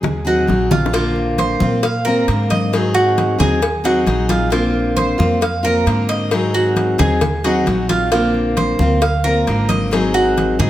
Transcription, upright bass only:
Already playing: D#2
0.48 A#1
1.61 A#2
2.28 G#2
3.39 D#2
4.06 A#1
5.19 F2
5.86 G#2
6.99 D#2
7.66 A#1
8.79 D2
9.47 G#1
10.59 G#2

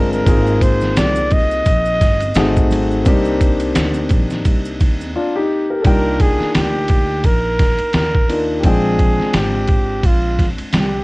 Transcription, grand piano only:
Already playing: G#3 C4 D4 F4 G#4
0.25 A#3 C4 D#4 F4 G#4
2.36 A3 C4 D#4 F#4 G#4
3.05 A#3 C4 D4 D#4 G4
5.16 D4 F4
5.36 D#4 G4
5.70 G4 A#4
5.84 A#3 D4 D#4 F4 G5
8.29 A#3 D4 D#4 F4 A#4
8.63 G#3 C4 D4 F4 G5

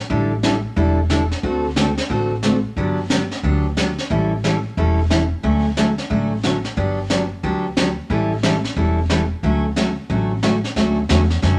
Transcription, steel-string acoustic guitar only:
0.10 D3 G3 D4 E4 A4
0.43 D3 G3 D4 E4 A4
0.76 D3 G3 D4 E4 A4
1.10 D3 G3 D4 E4 A4
1.43 D3 A3 C4 F#4 A4
1.76 D3 A3 C4 F#4 A4
2.10 D3 A3 C4 F#4 A4
2.44 D3 A3 C4 F#4 A4
2.77 D3 F#3 B3 D4 G4
3.10 D3 F#3 B3 D4 G4
3.43 D3 F#3 B3 D4 G4
3.77 D3 F#3 B3 D4 G4
4.10 E3 G3 C#4 E4 A4
4.44 E3 G3 C#4 E4 A4
4.78 E3 G3 C#4 E4 A4
5.10 E3 G3 C#4 E4 A4
5.43 D3 F#3 A3 C#4 F#4
5.77 D3 F#3 A3 C#4 F#4
6.10 D3 F#3 A3 C#4 F#4
6.44 D3 F#3 A3 C#4 F#4
6.77 D3 F#3 B3 D4 G4
7.10 D3 F#3 B3 D4 G4
7.43 D3 F#3 B3 D4 G4
7.77 D3 F#3 B3 D4 G4
8.10 E3 G3 C#4 E4 A4
8.43 E3 G3 C#4 E4 A4
8.76 E3 G3 C#4 E4 A4
9.10 E3 G3 C#4 E4 A4
9.43 D3 F#3 A3 C#4 F#4
9.77 D3 F#3 A3 C#4 F#4
10.10 D3 F#3 A3 C#4 F#4
10.43 D3 F#3 A3 C#4 F#4
10.76 D3 F#3 A3 C#4 F#4
11.09 D3 F#3 A3 C#4 F#4
11.42 D3 F#3 A3 C#4 F#4

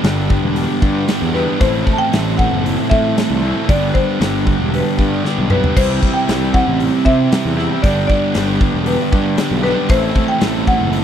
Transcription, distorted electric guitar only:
0.03 G2 D3 G3 B3 D4
0.81 G3 B3 D4
1.07 D3 G3 B3 D4
1.33 G3 B3 D4
1.59 A2 E3 A3 C4 E4
1.86 A3 C4 E4
2.11 A2 E3 A3 C4 E4
2.90 A3 C4 E4
3.17 E3 A3 C4 E4
3.42 A3 C4 E4
3.68 G2 D3 G3 B3 D4
3.94 G3 B3 D4
4.21 G2 D3 G3 B3 D4
4.98 G3 B3 D4
5.24 D3 G3 B3 D4
5.50 G3 B3 D4
5.76 C3 G3 C4 E4
6.02 G3 C4 E4
6.28 C3 G3 C4 E4
7.06 G3 C4 E4
7.32 C3 G3 C4 E4
7.57 G3 C4 E4
7.83 G2 D3 G3 B3 D4
8.09 G3 B3 D4
8.36 G2 D3 G3 B3 D4
9.12 G3 B3 D4
9.38 D3 G3 B3 D4
9.64 G3 B3 D4
9.90 A2 E3 A3 C4 E4
10.15 A3 C4 E4
10.41 A2 E3 A3 C4 E4

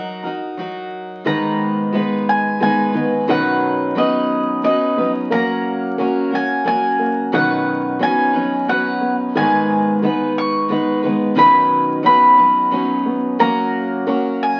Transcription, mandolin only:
Already playing: D#5
1.27 A#5
2.29 G#5
2.63 G#5
3.30 F#5
3.98 D#5
4.64 D#5
5.32 A#5
6.35 G#5
6.67 G#5
7.35 F#5
8.03 G#5
8.69 F#5
9.37 G#5
10.38 C#6
11.39 B5
12.06 B5
13.40 A#5
14.43 G#5

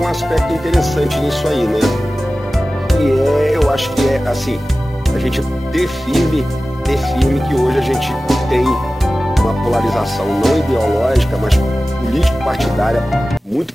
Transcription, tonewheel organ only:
Already playing: A3 C4 F4 C5
0.74 A3 D4 F#4
1.81 G3 F4 D5
2.89 C4 E4 E5
3.96 B3 D4 B4
5.06 C4 E4 C5
7.22 F#3 C4 D4 A4
9.37 G3 B3 B4
11.52 C4 E4 C5
12.59 G#3 D4 F4 A#4

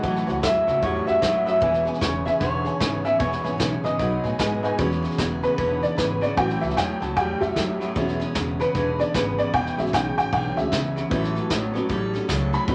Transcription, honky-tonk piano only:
0.02 C#5 E5 A5
0.27 C#5 E5 F#5
0.42 C#5 E5 A5
0.67 C#5 E5 A5
0.82 C#5 E5 F#5
1.06 C#5 E5 F#5
1.21 C#5 E5 F#5
1.46 C#5 E5 A5
1.60 B4 E5 G#5
1.86 B4 E5 G#5
2.01 B4 E5 G#5
2.26 B4 E5 G#5
2.41 B4 E5 F#5
2.65 B4 E5 G#5
2.79 B4 E5 G#5
3.04 B4 E5 G#5
3.19 B4 E5 G#5
3.44 B4 E5 G#5
3.59 B4 E5
3.84 B4 E5 G#5
4.00 B4 D#5 F#5
4.23 B4 D#5 G#5
4.38 B4 D#5 G#5
4.63 B4 D#5 G#5
4.78 F#3 G#3 C#4
5.43 B4
5.83 D5
5.97 B4
6.22 D5
6.36 F#3 B3 C#4 G5
6.61 E5
6.77 G5
7.02 A5
7.17 G5
7.41 G4 E5
7.95 F#3 G#3 C#4
8.61 B4
9.00 D5
9.15 B4
9.38 D5
9.54 G5
9.78 F#3 G#3 C#4 E5
9.94 G5
10.18 G5
10.33 G5
10.56 F#3 G#3 C#4 E5
11.10 F#3 B3 C#4
11.74 F#3 B3 C#4
12.54 B5
12.68 F#3 B3 C#4

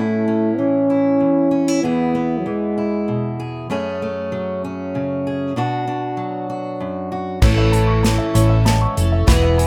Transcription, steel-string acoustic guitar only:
Already playing: A2 C#4 E4
0.28 C#4
0.59 E3
0.90 E4
1.20 E2
1.51 C#4
1.68 E4
1.83 E2 B3 E4 G#4
2.15 B3
2.46 E3
2.78 E4
3.08 B2
3.40 G#4
3.70 F#2 A3 C#4 G#4
4.02 A3
4.32 F#3
4.64 C#4
4.95 C#3
5.27 G#4
5.56 B2 D4 F#4
5.87 D4
6.17 F#3
6.50 F#4
6.80 F#2
7.12 F#4
7.42 A2 E4
7.74 E4
8.03 E3
8.34 A2
8.64 G#2
9.26 E2 E3 B3 E4 G#4
9.58 E4

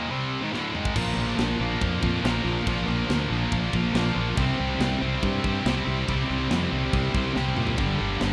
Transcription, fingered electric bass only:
0.96 A#1
1.17 A#1
1.38 A#1
1.60 A#1
1.82 F2
2.03 F2
2.24 A#1
2.45 A#1
2.67 A#1
2.88 A#1
3.09 D2
3.31 A#1
3.52 A#1
3.73 A#1
3.94 A#1
4.16 A#1
4.37 C2
4.60 C2
4.80 C2
5.02 C2
5.23 G2
5.44 G2
5.65 C2
5.87 C2
6.09 C2
6.30 C2
6.51 F2
6.72 C2
6.93 C2
7.14 C2
7.36 C2
7.58 A#2
7.78 G1
8.01 G1
8.22 G1

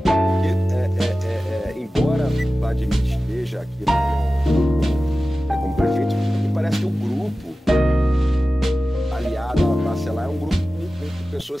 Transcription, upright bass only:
0.05 F#2
1.65 muted upright bass stroke
1.96 B1
2.92 B1
3.88 C#2
5.78 G#2
7.37 muted upright bass stroke
7.68 C2
9.57 F2
10.52 F2

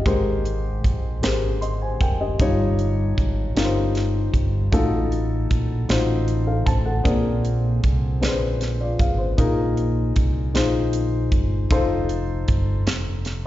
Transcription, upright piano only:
Already playing: D#5
0.06 G#2 G4 G#4 A#4 C5
1.23 G4 G#4 A#4 C5
1.61 D#5 C6
1.82 C5 G#5
2.01 A#4 G5
2.21 G4 D#5
2.40 G2 D#4 F4 G4 C#5
3.57 D#4 F4 G4 A#4
3.64 C5
4.72 A2 D#4 F4 F#4 A4
5.89 D#4 F4 F#4 C5
6.47 A4 F5
6.66 C5 A5
6.85 A4 F#5
7.04 A#2 C4 D4 G#4 A#4
8.21 C4 D4 G#4 B4
8.28 C5
8.81 F4 D5
9.00 G#4 F5
9.18 C5
9.38 A#2 D#4 F4 G#4 A#4
10.54 D#4 F4 G#4 C5
11.70 D#4 F4 A4 C5

